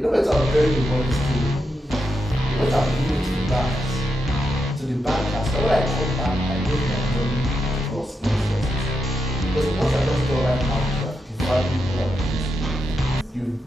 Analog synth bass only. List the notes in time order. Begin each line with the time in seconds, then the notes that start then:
0.32 C1
1.11 C#1
1.90 G#1
2.30 C1
3.09 F#1
3.49 C1
4.28 C#1
5.07 G#1
5.47 C1
6.26 F#1
6.66 C1
7.44 C#1
8.23 G#1
8.63 C1
9.43 F#1
9.82 C1
10.61 C#1
11.40 F#1
12.19 D#1
12.98 C1